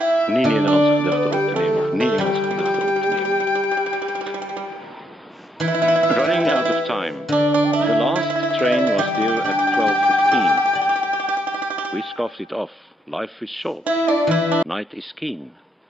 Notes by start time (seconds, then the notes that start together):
0.00 E4 E5
0.44 D3 D4 D5
0.67 D4 D5
1.12 B3 B4
1.32 G3 G4 G5
1.48 B4
1.55 A3 A4
1.82 G3
1.97 A3 A4
2.18 G3 G4 G5
2.27 G3
2.35 G3
2.44 G3
2.51 G3
2.59 G3
2.66 G3
2.74 G3
2.81 G3
2.88 G3
2.96 G3
3.03 G3
3.12 G3
3.17 G3
3.25 G3
3.31 G3
3.40 G3
3.47 G3
3.55 G3
3.64 G3
3.71 G3
3.77 G3
3.86 G3
3.93 G3
4.02 G3
4.08 G3
4.15 G3
4.21 G3
4.27 G3
4.34 G3
4.42 G3
4.49 G3
4.57 G3
5.60 E3 E4 E5
5.68 E4
5.75 E4
5.82 B3 E4
5.88 E4
5.96 E4
6.03 E4
6.11 E4
6.19 E4
6.24 E4 G4
6.33 E4
6.40 E4
6.45 B4 E5
6.49 E4
6.56 E4
6.65 E4
6.72 E4
7.29 D3 D4 D5
7.51 D4 D5
7.65 G5
7.73 E4 E5
8.15 E4 E5
8.23 E4
8.30 E4
8.36 E4
8.43 E4
8.50 E4
8.58 E4 D5
8.65 E4
8.72 E4
8.79 E4
8.87 E4
8.98 G3 G4 G5
9.08 G4
9.15 G4
9.22 G4
9.28 G4
9.37 G4
9.44 D4 G4
9.51 G4
9.59 G4
9.67 G4
9.74 G4
9.80 G4
9.86 G4
9.95 G4
10.03 G4
10.11 G4
10.18 G4
10.26 G4
10.31 G4 A4
10.41 G4
10.49 G4
10.57 G4
10.66 G4
10.73 G4 D5
10.81 G4
10.89 G4
10.96 G4
11.03 G4
11.13 G4
11.20 G4
11.29 G4
11.37 G4
11.47 G4
11.54 G4
11.62 G4
11.70 G4
11.78 G4
11.85 G4
13.86 E4 E5
14.08 D4 D5
14.27 E3 E4 E5
14.31 E4 E5
14.52 D4 D5